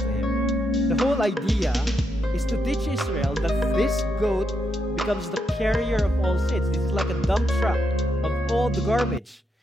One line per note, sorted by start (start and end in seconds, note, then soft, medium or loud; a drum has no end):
0.00 1.20 A#1 loud
0.00 5.95 G#3 medium
0.00 1.95 A#3 medium
0.00 1.95 C#4 medium
0.00 0.36 A#4 medium
0.00 0.29 C5 medium
0.23 2.14 C#5 medium
0.49 closed hi-hat medium
0.74 open hi-hat soft
0.99 clap loud
0.99 closed hi-hat medium
1.23 closed hi-hat medium
1.37 cross-stick loud
1.49 1.97 A#1 loud
1.49 kick medium
1.49 snare medium
1.49 closed hi-hat medium
1.62 snare medium
1.75 snare medium
1.87 snare medium
1.98 2.88 G#1 loud
1.98 7.95 C4 medium
1.98 3.97 G4 medium
1.98 kick loud
1.98 closed hi-hat medium
2.23 3.80 C5 medium
2.49 closed hi-hat medium
2.74 closed hi-hat medium
2.86 3.06 G#2 loud
2.99 clap loud
2.99 closed hi-hat medium
3.05 3.23 G#1 loud
3.24 5.20 G#1 loud
3.24 kick medium
3.24 closed hi-hat soft
3.36 cross-stick loud
3.36 closed hi-hat medium
3.48 5.27 D#5 medium
3.48 closed hi-hat medium
3.62 cross-stick medium
3.74 4.30 C#5 medium
3.99 5.97 G#4 medium
3.99 closed hi-hat medium
4.24 5.73 C5 medium
4.49 closed hi-hat medium
4.74 closed hi-hat medium
4.99 clap loud
4.99 closed hi-hat medium
5.24 closed hi-hat soft
5.36 cross-stick loud
5.36 closed hi-hat medium
5.49 5.73 G#1 loud
5.49 7.27 D#5 medium
5.49 kick medium
5.49 closed hi-hat medium
5.74 5.98 G#1 loud
5.74 7.54 C5 medium
5.74 kick medium
5.74 cross-stick loud
5.99 7.20 C#2 loud
5.99 9.18 C#3 medium
5.99 9.18 G#3 medium
5.99 9.18 F4 medium
5.99 kick loud
5.99 closed hi-hat medium
6.23 8.36 A#4 medium
6.49 closed hi-hat medium
6.74 closed hi-hat medium
6.99 clap loud
6.99 closed hi-hat medium
7.24 9.18 C#2 loud
7.24 kick medium
7.24 closed hi-hat soft
7.36 cross-stick medium
7.36 closed hi-hat medium
7.48 7.80 C#5 medium
7.48 closed hi-hat medium
7.62 cross-stick medium
7.74 8.30 C5 medium
7.99 9.18 A#3 medium
7.99 closed hi-hat medium
8.24 9.18 C#5 medium
8.49 closed hi-hat medium
8.74 open hi-hat soft
8.99 clap loud
8.99 closed hi-hat medium